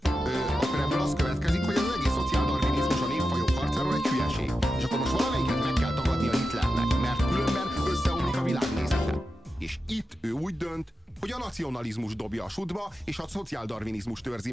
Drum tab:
CC |----------------|----------------|----------------|--------------x-|
HH |x-xx-xxxxxxx-xxx|x-xx-xxxx-xx--xx|x-xx-xxxx-xx-xxx|xxxx-xoxxxxx-x--|
CP |----x-------x---|----x-------x---|----x-------x---|----x-------x---|
SD |----o-------o---|----o-------o---|----o-------o---|----o-------o---|
BD |o-------o-o---o-|o-o-----o-------|o-------o-o---o-|o-o-----o-----o-|

CC |----------------|
HH |----------------|
CP |----------------|
SD |----------------|
BD |----------------|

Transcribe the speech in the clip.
ö, akkor ebből az következik, hogy az egész szociáldarvinizmus a népfajok harcáról egy hülyeség. És akkor most valamelyiket meg kell tagadni a Hitlernek, mert különben összeomlik a világnézete. És itt ő úgy dönt, hogy a nacionalizmus dobja a sudba, és a szociáldarvinizmus törzi